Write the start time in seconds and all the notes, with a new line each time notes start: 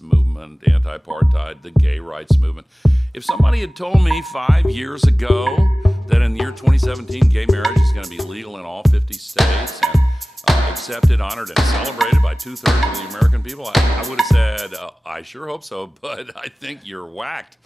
0.12 kick
0.40 shaker
0.56 shaker
0.67 kick
0.95 shaker
1.10 low woodblock, shaker
1.21 kick, shaker
1.49 shaker
1.65 shaker
1.76 kick, shaker
2.04 shaker
2.20 shaker
2.30 kick, shaker
2.58 shaker
2.74 shaker
2.85 kick, shaker
3.13 shaker
3.29 low woodblock, shaker
3.40 kick, shaker
3.68 shaker
3.84 shaker
3.94 kick, shaker
4.10 low woodblock
4.22 shaker
4.38 shaker
4.49 kick, shaker
4.65 djembe tone
4.76 shaker
4.92 shaker
5.03 kick, shaker
5.30 djembe slap, djembe bass, shaker
5.47 low woodblock, shaker
5.58 kick, shaker
5.85 djembe slap, djembe tone, djembe bass, shaker
6.02 shaker
6.12 kick, shaker
6.39 djembe slap, shaker
6.56 shaker
6.67 kick, shaker
6.83 djembe tone
6.95 shaker
7.09 djembe tone, shaker
7.22 kick, shaker
7.49 djembe slap, djembe bass, shaker
7.65 low woodblock, shaker
7.76 kick, shaker
8.04 shaker
8.19 djembe slap, shaker
8.85 kick, shaker
9.13 shaker
9.29 shaker
9.39 kick, clap, shaker
9.67 shaker
9.83 low woodblock, shaker
9.94 kick, shaker
10.22 shaker
10.38 shaker
10.49 kick, clap, shaker
10.76 shaker
10.92 shaker
11.03 kick, shaker
11.30 shaker
11.46 shaker
11.57 kick, clap, shaker
11.73 clap
11.85 shaker
12.01 low woodblock, shaker
12.12 kick, shaker
12.40 shaker
12.56 shaker
12.67 kick, clap, shaker
12.83 low woodblock
12.95 shaker
13.11 shaker
13.21 kick, shaker
13.49 shaker
13.65 shaker
13.76 kick, clap, shaker
14.04 shaker
14.19 low woodblock, shaker
14.31 kick, shaker
14.58 shaker
14.74 shaker